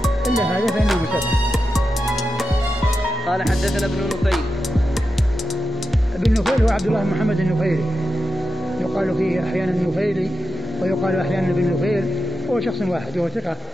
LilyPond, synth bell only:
\new Staff \with { instrumentName = "Synth bell" } { \time 4/4 \key bes \phrygian \tempo 4 = 140 <des'' des'''>8. <ces''' ces''''>8. <des'' des'''>4 <bes'' bes'''>4. | <des'' des'''>8. <ces''' ces''''>8. <des'' des'''>4 <ces''' ces''''>8 <bes'' bes'''>8 r8 | r1 | r1 |
r1 | r1 | r1 | r1 | }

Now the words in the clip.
إلا هذا فإنه مستثنى. قال حدثنا ابن نفيل. ابن نفيل هو عبد الله بن محمد النفيلي. يقال فيه أحيانا النفيلي ويقال أحيانا ابن نفيل. هو شخص واحد وهو ثقة